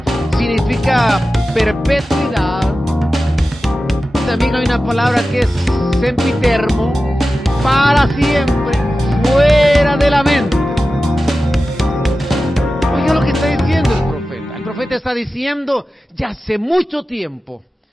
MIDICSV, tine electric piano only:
0, 0, Header, 1, 2, 480
1, 0, Start_track
1, 0, Key_signature, -4, "minor"
1, 0, Tempo, 510204
1, 1508, Time_signature, 4, 2, 24, 8
1, 14077, End_track
2, 0, Start_track
2, 0, Title_t, "Tine electric piano"
2, 0, Program_c, 0, 4
2, 56, Note_on_c, 0, 48, 83
2, 62, Note_on_c, 0, 58, 74
2, 65, Note_on_c, 0, 53, 80
2, 67, Note_on_c, 0, 63, 77
2, 73, Note_on_c, 0, 67, 93
2, 223, Note_off_c, 0, 48, 0
2, 226, Note_off_c, 0, 58, 0
2, 228, Note_off_c, 0, 53, 0
2, 229, Note_off_c, 0, 63, 0
2, 232, Note_off_c, 0, 67, 0
2, 303, Note_on_c, 0, 48, 77
2, 304, Note_on_c, 0, 53, 71
2, 305, Note_on_c, 0, 58, 72
2, 308, Note_on_c, 0, 63, 73
2, 313, Note_on_c, 0, 68, 87
2, 938, Note_off_c, 0, 48, 0
2, 938, Note_off_c, 0, 53, 0
2, 939, Note_off_c, 0, 58, 0
2, 940, Note_off_c, 0, 63, 0
2, 943, Note_off_c, 0, 68, 0
2, 1028, Note_on_c, 0, 80, 70
2, 1251, Note_off_c, 0, 80, 0
2, 1270, Note_on_c, 0, 77, 69
2, 1492, Note_off_c, 0, 77, 0
2, 1501, Note_on_c, 0, 48, 78
2, 1503, Note_on_c, 0, 53, 70
2, 1504, Note_on_c, 0, 58, 74
2, 1509, Note_on_c, 0, 63, 74
2, 1511, Note_on_c, 0, 67, 82
2, 1822, Note_off_c, 0, 48, 0
2, 1823, Note_off_c, 0, 53, 0
2, 1823, Note_off_c, 0, 58, 0
2, 1826, Note_off_c, 0, 63, 0
2, 1827, Note_off_c, 0, 67, 0
2, 1980, Note_on_c, 0, 48, 84
2, 1983, Note_on_c, 0, 53, 73
2, 1985, Note_on_c, 0, 58, 80
2, 1991, Note_on_c, 0, 63, 76
2, 1993, Note_on_c, 0, 67, 97
2, 2145, Note_off_c, 0, 48, 0
2, 2146, Note_off_c, 0, 53, 0
2, 2148, Note_off_c, 0, 58, 0
2, 2151, Note_off_c, 0, 63, 0
2, 2152, Note_off_c, 0, 67, 0
2, 2217, Note_on_c, 0, 48, 81
2, 2219, Note_on_c, 0, 53, 73
2, 2220, Note_on_c, 0, 58, 71
2, 2225, Note_on_c, 0, 63, 76
2, 2226, Note_on_c, 0, 70, 88
2, 2854, Note_off_c, 0, 48, 0
2, 2855, Note_off_c, 0, 53, 0
2, 2855, Note_off_c, 0, 58, 0
2, 2858, Note_off_c, 0, 63, 0
2, 2858, Note_off_c, 0, 70, 0
2, 3417, Note_on_c, 0, 48, 73
2, 3422, Note_on_c, 0, 53, 72
2, 3426, Note_on_c, 0, 63, 78
2, 3427, Note_on_c, 0, 58, 72
2, 3428, Note_on_c, 0, 67, 89
2, 3739, Note_off_c, 0, 48, 0
2, 3741, Note_off_c, 0, 53, 0
2, 3743, Note_off_c, 0, 63, 0
2, 3744, Note_off_c, 0, 58, 0
2, 3744, Note_off_c, 0, 67, 0
2, 3896, Note_on_c, 0, 48, 83
2, 3899, Note_on_c, 0, 58, 73
2, 3901, Note_on_c, 0, 53, 79
2, 3905, Note_on_c, 0, 63, 74
2, 3908, Note_on_c, 0, 67, 89
2, 4062, Note_off_c, 0, 48, 0
2, 4063, Note_off_c, 0, 58, 0
2, 4064, Note_off_c, 0, 53, 0
2, 4066, Note_off_c, 0, 63, 0
2, 4068, Note_off_c, 0, 67, 0
2, 4140, Note_on_c, 0, 48, 73
2, 4143, Note_on_c, 0, 53, 76
2, 4145, Note_on_c, 0, 58, 70
2, 4148, Note_on_c, 0, 63, 75
2, 4153, Note_on_c, 0, 70, 91
2, 4773, Note_off_c, 0, 48, 0
2, 4775, Note_off_c, 0, 53, 0
2, 4776, Note_off_c, 0, 58, 0
2, 4778, Note_off_c, 0, 63, 0
2, 4780, Note_off_c, 0, 70, 0
2, 5330, Note_on_c, 0, 48, 81
2, 5332, Note_on_c, 0, 53, 69
2, 5337, Note_on_c, 0, 58, 72
2, 5343, Note_on_c, 0, 63, 74
2, 5346, Note_on_c, 0, 67, 91
2, 5653, Note_off_c, 0, 48, 0
2, 5655, Note_off_c, 0, 53, 0
2, 5657, Note_off_c, 0, 58, 0
2, 5660, Note_off_c, 0, 63, 0
2, 5662, Note_off_c, 0, 67, 0
2, 5809, Note_on_c, 0, 48, 79
2, 5812, Note_on_c, 0, 53, 77
2, 5815, Note_on_c, 0, 58, 77
2, 5820, Note_on_c, 0, 63, 73
2, 5822, Note_on_c, 0, 70, 93
2, 5976, Note_off_c, 0, 48, 0
2, 5978, Note_off_c, 0, 53, 0
2, 5980, Note_off_c, 0, 58, 0
2, 5982, Note_off_c, 0, 63, 0
2, 5983, Note_off_c, 0, 70, 0
2, 6051, Note_on_c, 0, 53, 72
2, 6052, Note_on_c, 0, 48, 75
2, 6057, Note_on_c, 0, 58, 72
2, 6062, Note_on_c, 0, 63, 71
2, 6062, Note_on_c, 0, 65, 84
2, 6687, Note_off_c, 0, 53, 0
2, 6688, Note_off_c, 0, 48, 0
2, 6690, Note_off_c, 0, 58, 0
2, 6693, Note_off_c, 0, 63, 0
2, 6693, Note_off_c, 0, 65, 0
2, 7012, Note_on_c, 0, 48, 83
2, 7014, Note_on_c, 0, 53, 78
2, 7017, Note_on_c, 0, 58, 73
2, 7018, Note_on_c, 0, 63, 77
2, 7026, Note_on_c, 0, 67, 94
2, 7597, Note_off_c, 0, 48, 0
2, 7598, Note_off_c, 0, 53, 0
2, 7599, Note_off_c, 0, 58, 0
2, 7600, Note_off_c, 0, 63, 0
2, 7604, Note_off_c, 0, 67, 0
2, 7729, Note_on_c, 0, 48, 90
2, 7731, Note_on_c, 0, 53, 73
2, 7734, Note_on_c, 0, 58, 76
2, 7738, Note_on_c, 0, 63, 71
2, 7742, Note_on_c, 0, 67, 90
2, 7896, Note_off_c, 0, 48, 0
2, 7896, Note_off_c, 0, 53, 0
2, 7898, Note_off_c, 0, 58, 0
2, 7900, Note_off_c, 0, 63, 0
2, 7902, Note_off_c, 0, 67, 0
2, 7968, Note_on_c, 0, 48, 83
2, 7971, Note_on_c, 0, 53, 78
2, 7975, Note_on_c, 0, 82, 65
2, 7977, Note_on_c, 0, 58, 74
2, 7980, Note_on_c, 0, 63, 71
2, 7981, Note_on_c, 0, 67, 83
2, 8200, Note_off_c, 0, 82, 0
2, 8209, Note_on_c, 0, 80, 75
2, 8437, Note_off_c, 0, 80, 0
2, 8448, Note_on_c, 0, 79, 61
2, 8605, Note_off_c, 0, 48, 0
2, 8607, Note_off_c, 0, 53, 0
2, 8610, Note_off_c, 0, 58, 0
2, 8612, Note_off_c, 0, 63, 0
2, 8612, Note_off_c, 0, 67, 0
2, 8676, Note_off_c, 0, 79, 0
2, 8689, Note_on_c, 0, 77, 73
2, 8917, Note_off_c, 0, 77, 0
2, 8933, Note_on_c, 0, 73, 65
2, 9159, Note_off_c, 0, 73, 0
2, 9164, Note_on_c, 0, 48, 83
2, 9168, Note_on_c, 0, 53, 79
2, 9172, Note_on_c, 0, 58, 72
2, 9176, Note_on_c, 0, 63, 82
2, 9178, Note_on_c, 0, 67, 98
2, 9489, Note_off_c, 0, 48, 0
2, 9491, Note_off_c, 0, 53, 0
2, 9493, Note_off_c, 0, 58, 0
2, 9495, Note_off_c, 0, 63, 0
2, 9496, Note_off_c, 0, 67, 0
2, 9649, Note_on_c, 0, 48, 88
2, 9651, Note_on_c, 0, 53, 80
2, 9654, Note_on_c, 0, 58, 79
2, 9658, Note_on_c, 0, 63, 82
2, 9662, Note_on_c, 0, 67, 97
2, 9815, Note_off_c, 0, 48, 0
2, 9816, Note_off_c, 0, 53, 0
2, 9818, Note_off_c, 0, 58, 0
2, 9820, Note_off_c, 0, 63, 0
2, 9822, Note_off_c, 0, 67, 0
2, 9892, Note_on_c, 0, 48, 78
2, 9894, Note_on_c, 0, 53, 68
2, 9896, Note_on_c, 0, 58, 77
2, 9901, Note_on_c, 0, 65, 94
2, 9903, Note_on_c, 0, 63, 76
2, 10528, Note_off_c, 0, 48, 0
2, 10529, Note_off_c, 0, 53, 0
2, 10530, Note_off_c, 0, 58, 0
2, 10533, Note_off_c, 0, 65, 0
2, 10534, Note_off_c, 0, 63, 0
2, 11096, Note_on_c, 0, 48, 76
2, 11102, Note_on_c, 0, 53, 81
2, 11103, Note_on_c, 0, 58, 77
2, 11106, Note_on_c, 0, 63, 76
2, 11110, Note_on_c, 0, 67, 92
2, 11416, Note_off_c, 0, 48, 0
2, 11419, Note_off_c, 0, 53, 0
2, 11420, Note_off_c, 0, 58, 0
2, 11421, Note_off_c, 0, 63, 0
2, 11423, Note_off_c, 0, 67, 0
2, 11579, Note_on_c, 0, 53, 79
2, 11580, Note_on_c, 0, 48, 85
2, 11583, Note_on_c, 0, 58, 79
2, 11584, Note_on_c, 0, 63, 80
2, 11588, Note_on_c, 0, 70, 93
2, 11742, Note_off_c, 0, 48, 0
2, 11742, Note_off_c, 0, 53, 0
2, 11744, Note_off_c, 0, 58, 0
2, 11744, Note_off_c, 0, 63, 0
2, 11746, Note_off_c, 0, 70, 0
2, 11822, Note_on_c, 0, 48, 79
2, 11825, Note_on_c, 0, 53, 74
2, 11830, Note_on_c, 0, 58, 77
2, 11831, Note_on_c, 0, 73, 64
2, 11836, Note_on_c, 0, 63, 73
2, 11839, Note_on_c, 0, 70, 92
2, 12050, Note_off_c, 0, 73, 0
2, 12054, Note_off_c, 0, 48, 0
2, 12055, Note_off_c, 0, 53, 0
2, 12062, Note_off_c, 0, 58, 0
2, 12065, Note_off_c, 0, 63, 0
2, 12065, Note_on_c, 0, 48, 86
2, 12066, Note_on_c, 0, 53, 85
2, 12071, Note_off_c, 0, 70, 0
2, 12073, Note_on_c, 0, 75, 72
2, 12074, Note_on_c, 0, 58, 89
2, 12076, Note_on_c, 0, 63, 82
2, 12081, Note_on_c, 0, 67, 93
2, 12292, Note_off_c, 0, 75, 0
2, 12312, Note_on_c, 0, 77, 61
2, 12532, Note_off_c, 0, 77, 0
2, 12556, Note_on_c, 0, 79, 72
2, 12774, Note_off_c, 0, 79, 0
2, 12791, Note_on_c, 0, 80, 63
2, 12836, Note_off_c, 0, 48, 0
2, 12836, Note_off_c, 0, 53, 0
2, 12840, Note_off_c, 0, 58, 0
2, 12841, Note_off_c, 0, 63, 0
2, 12844, Note_off_c, 0, 67, 0
2, 13012, Note_off_c, 0, 80, 0
2, 13020, Note_on_c, 0, 67, 81
2, 13021, Note_on_c, 0, 58, 75
2, 13022, Note_on_c, 0, 48, 73
2, 13022, Note_on_c, 0, 53, 68
2, 13022, Note_on_c, 0, 63, 72
2, 13246, Note_off_c, 0, 58, 0
2, 13246, Note_off_c, 0, 67, 0
2, 13247, Note_off_c, 0, 48, 0
2, 13247, Note_off_c, 0, 53, 0
2, 13247, Note_off_c, 0, 63, 0
2, 14077, End_track
0, 0, End_of_file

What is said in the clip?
significa perpetuidad. También hay una palabra que es sempitermo, para siempre, fuera de la mente. Oiga lo que está diciendo el profeta. El profeta está diciendo, ya hace mucho tiempo,